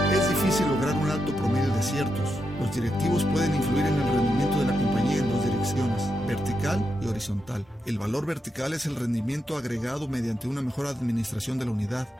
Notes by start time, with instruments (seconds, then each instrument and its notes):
Already playing: tuba G1, double bass section G1, cello section G2, harp G2 D3 G4 B4 D5 B5 D6, viola section B3 G4, french horn section D4, violin section D5, cor anglais G5, flute section D6
0.00 harp G3
0.12 viola section B3 G4, harp B4
0.25 harp D5
0.36 tuba G1, double bass section G1, cello section G2, french horn section A3, violin section A4, cor anglais E5, flute section A5, harp B5
0.50 harp D5
0.62 viola section B3 G4, harp G4
0.74 harp B4
0.86 tuba G1, double bass section G1, cello section G2, harp G2, french horn section G3, violin section G4, cor anglais D5, flute section G5
1.01 harp G3
1.12 viola section B3 G4, harp B4
1.25 harp D5
1.36 tuba G1, double bass section G1, cello section G2, viola section B3, harp B5
1.49 harp D5
1.62 harp G4
1.74 harp B4
1.87 tuba G1, double bass section G1, cello section G2, harp D3
1.99 harp G3
2.11 viola section C4, harp B4
2.24 harp D5
2.37 tuba G1, double bass section G1, cello section G2, viola section D4, harp B5
2.50 harp D5
2.61 harp G4
2.75 harp B4
2.85 tuba G1, double bass section G1, cello section G2, timpani G2, harp G2, french horn section G3, viola section B3 G4, violin section B4 G5, flute section G5
2.94 harp G3
3.01 harp D4
3.08 harp B4
3.15 harp D5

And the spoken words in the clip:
Es difícil lograr un alto promedio de aciertos. Los directivos pueden influir en el rendimiento de la compañía en dos direcciones, vertical y horizontal. El valor vertical es el rendimiento agregado mediante una mejor administración de la unidad.